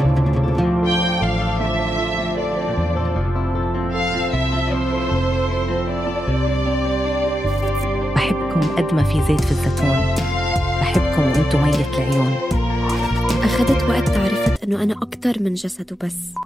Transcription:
Already playing: upright piano A3 F4 A4 C5, clean electric guitar C4 D4 A4, analog synth pad F4 C5 A5 D6
0.05 fingered electric bass D2, upright piano A2, clean electric guitar D3
0.25 upright piano A3, clean electric guitar D4
0.43 upright piano F4, clean electric guitar A4
0.62 upright piano A3, clean electric guitar C4
0.82 clean electric guitar D4, upright piano A4, violin section G5
1.01 clean electric guitar C4, upright piano C5
1.20 fingered electric bass A1, clean electric guitar D4, upright piano A4, violin section F5
1.39 clean electric guitar A4, upright piano C5
1.59 clean electric guitar D3, upright piano A3, violin section E5
1.79 clean electric guitar D4, upright piano C5
1.98 upright piano F4, clean electric guitar A4
2.18 upright piano A3, clean electric guitar C4
2.37 clean electric guitar D4, upright piano A4, violin section D5
2.57 clean electric guitar C4, upright piano C5
2.76 fingered electric bass E2, clean electric guitar D4, upright piano A4
2.95 clean electric guitar A4, upright piano C5
3.15 fingered electric bass F1, upright piano F3, clean electric guitar F3, analog synth pad F3 E6
3.35 upright piano C4, clean electric guitar E4
3.54 upright piano A4, clean electric guitar A4
3.75 clean electric guitar C4, upright piano C4
3.94 upright piano A4, violin section F5
4.14 upright piano F3, clean electric guitar C4
4.33 fingered electric bass C2, upright piano C4, clean electric guitar E4, violin section E5
4.52 upright piano F3, clean electric guitar A4
4.72 clean electric guitar F3, upright piano C4, violin section C5
4.91 clean electric guitar E4, upright piano A4
5.09 fingered electric bass F1, upright piano C4, clean electric guitar A4
5.29 clean electric guitar C4, upright piano A4
5.49 upright piano C4, clean electric guitar E4
5.68 upright piano F3, clean electric guitar C4
5.88 upright piano C4, clean electric guitar E4, violin section D5
6.07 upright piano F3, clean electric guitar A4
6.27 fingered electric bass C2, clean electric guitar C3, upright piano C3, analog synth pad G4 D5 C6 D6
6.46 upright piano G3, clean electric guitar D4
6.66 upright piano C4, clean electric guitar G4
6.85 upright piano G3, clean electric guitar C4
7.05 clean electric guitar D4, upright piano D4
7.24 clean electric guitar C4, upright piano G4
7.44 fingered electric bass G1, clean electric guitar D4, upright piano D4
7.63 clean electric guitar G4, upright piano G4
7.83 clean electric guitar C3, upright piano G3
8.01 clean electric guitar D4, upright piano C5
8.21 upright piano C4, clean electric guitar G4
8.41 upright piano G3, clean electric guitar C4
8.60 upright piano D4, clean electric guitar D4, snare
8.80 clean electric guitar C4, upright piano G4
8.98 fingered electric bass G1, upright piano D4, clean electric guitar D4, mid tom
9.19 upright piano G4, clean electric guitar G4, floor tom
9.38 fingered electric bass F1, clean electric guitar F3, upright piano F3, analog synth pad F4 A4 C5 C6, kick, closed hi-hat, crash
9.57 clean electric guitar C4
9.77 upright piano C4, clean electric guitar F4, violin section E5, closed hi-hat
9.97 fingered electric bass F1, clean electric guitar A4
10.16 clean electric guitar F4, upright piano A4, violin section F5, snare, closed hi-hat
10.37 clean electric guitar C4
10.56 fingered electric bass F1, upright piano F4, clean electric guitar F4, kick, closed hi-hat
10.76 clean electric guitar C4
10.94 clean electric guitar F3, upright piano C4, violin section D5, kick, closed hi-hat
11.15 clean electric guitar C4
11.34 fingered electric bass C2, clean electric guitar F4, upright piano A4, snare, closed hi-hat
11.54 clean electric guitar A4
11.73 upright piano F4, clean electric guitar F4, violin section C5, snare, closed hi-hat
11.93 clean electric guitar C4
12.12 clean electric guitar F4, closed hi-hat
12.31 clean electric guitar C4
12.51 fingered electric bass A#1, clean electric guitar A#2, upright piano A#3, analog synth pad A#4 D5 D6, violin section A#4, kick, closed hi-hat
12.70 clean electric guitar A#3
12.89 clean electric guitar D4, upright piano F4, closed hi-hat
13.09 fingered electric bass A#1, clean electric guitar A#4
13.28 upright piano A#3, clean electric guitar D4, violin section C5, snare, closed hi-hat
13.47 clean electric guitar A#3
13.66 fingered electric bass D2, clean electric guitar D4, upright piano F4, kick, closed hi-hat
13.86 clean electric guitar A#3
14.06 clean electric guitar A#2, upright piano A#3, violin section D5, kick, closed hi-hat
14.25 clean electric guitar A#3
14.44 fingered electric bass C2, clean electric guitar D4, upright piano F4, kick, snare, closed hi-hat

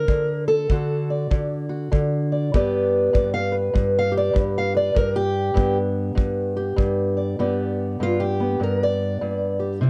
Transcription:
Already playing: steel-string acoustic guitar A#4
0.08 steel-string acoustic guitar D3, kick
0.48 steel-string acoustic guitar A4
0.70 steel-string acoustic guitar D3 F#4, kick
1.10 steel-string acoustic guitar D5
1.31 steel-string acoustic guitar D3, kick
1.69 steel-string acoustic guitar F#4
1.92 steel-string acoustic guitar D3, kick
2.32 steel-string acoustic guitar D5
2.54 steel-string acoustic guitar G2 B3 G4 B4 D5, kick
3.13 steel-string acoustic guitar G2 D5, kick
3.34 steel-string acoustic guitar F5
3.52 steel-string acoustic guitar B4
3.74 steel-string acoustic guitar G2, kick
3.99 steel-string acoustic guitar F5
4.12 steel-string acoustic guitar G4
4.17 steel-string acoustic guitar D5
4.33 steel-string acoustic guitar G2, kick
4.58 steel-string acoustic guitar F5
4.74 steel-string acoustic guitar B4 D5
4.95 steel-string acoustic guitar G2 A#4, kick
5.16 steel-string acoustic guitar G4
5.54 steel-string acoustic guitar G2 B3, kick
6.15 steel-string acoustic guitar G2, kick
6.57 steel-string acoustic guitar G4
6.76 steel-string acoustic guitar G2, kick
7.17 steel-string acoustic guitar D5
7.39 steel-string acoustic guitar G2 B3 G4 D5
8.00 steel-string acoustic guitar G2 F4
8.20 steel-string acoustic guitar G4
8.40 steel-string acoustic guitar B3
8.60 steel-string acoustic guitar G2 A#4
8.83 steel-string acoustic guitar D5
9.21 steel-string acoustic guitar G2
9.60 steel-string acoustic guitar G4
9.81 steel-string acoustic guitar C3 E4

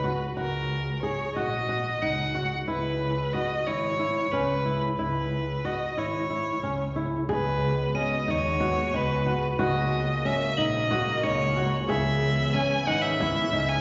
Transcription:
Already playing: double bass C#2, violin B4
0.04 nylon-string guitar F#4
0.36 double bass C#2, nylon-string guitar F#4, violin A#4
1.03 nylon-string guitar G#4, violin C#5
1.35 double bass A#1, nylon-string guitar F#4, violin D#5
1.69 nylon-string guitar F#4
2.02 double bass C#2, nylon-string guitar D#4, violin F#5
2.35 nylon-string guitar F#4
2.67 double bass C#2, nylon-string guitar E4, violin B4
3.33 nylon-string guitar F#4, violin D#5
3.67 double bass G#1, nylon-string guitar E4, violin C#5
4.00 nylon-string guitar E4
4.32 double bass C#2, nylon-string guitar C#4, violin B4
4.65 nylon-string guitar E4
4.98 double bass C#2, nylon-string guitar E4, violin B4
5.65 nylon-string guitar F#4, violin D#5
5.97 double bass G#1, nylon-string guitar E4, violin C#5
6.30 nylon-string guitar E4
6.63 double bass C#2, nylon-string guitar C#4
6.96 nylon-string guitar E4
7.28 double bass C#2, analog synth pad G#3 B3 F#4, nylon-string guitar G#4, violin B4, frame drum
7.95 nylon-string guitar C#4, violin D#5, crotales D#7
8.28 double bass D#2, nylon-string guitar D#4, violin C#5
8.60 nylon-string guitar F#4, frame drum
8.93 double bass C#2, nylon-string guitar D#4, violin B4
9.26 nylon-string guitar F#4
9.59 double bass C#2, analog synth pad C#3 A#3, nylon-string guitar F#4, violin D#5, frame drum
10.25 nylon-string guitar C#4, violin E5, frame drum
10.57 double bass A#1, nylon-string guitar D#4, violin D#5, crotales F#7
10.91 nylon-string guitar F#4, frame drum
11.22 double bass C#2, nylon-string guitar D#4, violin C#5
11.56 nylon-string guitar F#4
11.88 double bass C#2, analog synth pad E3 B3 C#4, nylon-string guitar G#4, violin E5, frame drum
12.54 nylon-string guitar C#4, violin G#5, frame drum
12.87 double bass G#1, nylon-string guitar D#4, violin F#5
13.02 violin E5
13.20 nylon-string guitar E4, frame drum
13.52 double bass C#2, nylon-string guitar D#4
13.69 violin G#5

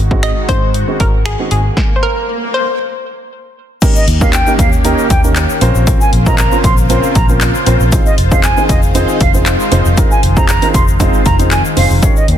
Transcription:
Already playing: fingered electric bass G#1, analog synth pad D#3 G#3 F#4, swell
0.11 grand piano G#3 C4 D#4 F#4, kick
0.23 synth pluck D#5, finger snap, closed hi-hat
0.49 fingered electric bass G#2, grand piano G#3 C4 D#4 G#4, synth pluck C5, kick, closed hi-hat
0.74 closed hi-hat
0.88 grand piano G#3 C4 D#4 F#4
1.00 fingered electric bass G#1, synth pluck A#4, kick, closed hi-hat
1.26 synth pluck G#4, finger snap, closed hi-hat
1.39 grand piano G#3 C4 D#4 F#4
1.51 fingered electric bass G#1, synth pluck G#4, closed hi-hat
1.77 kick, snare
1.96 synth pluck C5
2.03 synth pluck A#4
2.54 synth pluck C5
3.82 analog synth pad D#3 A#3 C#4 G4, grand piano A#3 C#4 D#4 G4 A#4, kick, closed hi-hat, crash, shaker
3.96 flute D#5, shaker
4.08 fingered electric bass D#2, closed hi-hat
4.21 grand piano A#3 C#4 D#4 G4 A#4, flute F5, kick, shaker
4.33 flute G5, clap, closed hi-hat, shaker
4.47 grand piano A#3 C#4 D#4 G4 A#4, shaker
4.59 fingered electric bass D#2, flute F5, kick, closed hi-hat, shaker
4.72 shaker
4.84 grand piano A#3 C#4 D#4 G4 A#4, closed hi-hat, shaker
4.98 shaker
5.10 fingered electric bass D#2, flute G5, kick, closed hi-hat, shaker
5.24 grand piano A#3 C#4 D#4 G4 A#4, shaker
5.36 clap, closed hi-hat, shaker
5.50 shaker
5.61 fingered electric bass A#1, analog synth pad C#3 A#3 F4 C5, grand piano C4 C#4 F4 A#4 C5, closed hi-hat, shaker
5.75 fingered electric bass A#1, shaker
5.87 kick, closed hi-hat, shaker
6.01 flute G#5, shaker
6.13 fingered electric bass A#1, closed hi-hat
6.26 grand piano C4 C#4 F4 A#4 D#5, flute A#5, kick, shaker
6.38 flute A#5, clap, closed hi-hat, shaker
6.52 grand piano C4 C#4 F4 A#4 C5, shaker
6.64 fingered electric bass A#1, flute C6, kick, closed hi-hat, shaker
6.77 shaker
6.90 grand piano C4 C#4 F4 A#4 C5, closed hi-hat, shaker
7.03 shaker
7.15 fingered electric bass A#1, flute A#5, kick, closed hi-hat, shaker
7.29 grand piano C4 C#4 F4 A#4 C5, shaker
7.41 clap, closed hi-hat, shaker
7.55 shaker
7.66 fingered electric bass A#1, grand piano C4 C#4 F4 A#4 C5, closed hi-hat, shaker
7.80 fingered electric bass A#1, shaker
7.92 analog synth pad D#3 G#3, grand piano C4 D#4 F4 G#4 C5, kick, closed hi-hat, shaker
8.06 flute D#5, shaker
8.18 fingered electric bass F1, closed hi-hat
8.31 grand piano C4 D#4 F4 G#4 C5, flute F5, kick, shaker
8.44 flute G#5, clap, closed hi-hat, shaker
8.57 grand piano C4 D#4 F4 G#4 C5, shaker
8.69 fingered electric bass F1, flute D#5, kick, closed hi-hat, shaker
8.83 shaker
8.95 grand piano C4 D#4 F4 G#4 C5, closed hi-hat, shaker
9.09 shaker
9.20 fingered electric bass F1, flute F5, kick, closed hi-hat, shaker
9.34 grand piano C4 D#4 F4 G#4 C5, shaker
9.46 clap, closed hi-hat, shaker
9.60 shaker
9.71 fingered electric bass F1, grand piano C4 D#4 F4 G#4 C5, closed hi-hat, shaker
9.85 fingered electric bass F1, shaker
9.97 grand piano C4 D#4 F4 G#4 A#4, kick, closed hi-hat, shaker
10.11 flute G#5, shaker
10.23 fingered electric bass F1, closed hi-hat
10.36 grand piano C4 D#4 F4 G#4 C5, flute A#5, kick, shaker
10.49 flute A#5, clap, closed hi-hat, shaker
10.62 grand piano C4 D#4 F4 G#4 A#4, closed hi-hat, shaker
10.74 fingered electric bass F1, flute C6, kick, closed hi-hat, shaker
10.88 shaker
11.00 grand piano C4 D#4 F4 G#4 C5, kick, closed hi-hat, shaker
11.14 shaker
11.26 fingered electric bass F1, flute A#5, kick, closed hi-hat, shaker
11.39 grand piano C4 D#4 F4 G#4 C5, closed hi-hat, shaker
11.51 flute G#5, clap, closed hi-hat, shaker
11.65 shaker
11.77 fingered electric bass F1, grand piano C4 D#4 F4 G#4 C5, flute F5, open hi-hat, shaker
11.90 fingered electric bass F1, shaker
12.02 analog synth pad A#3 C#4 G4, grand piano C#4 D#4 G4 A#4 C#5, kick, closed hi-hat, shaker
12.16 flute D#5, shaker
12.28 fingered electric bass D#2, closed hi-hat

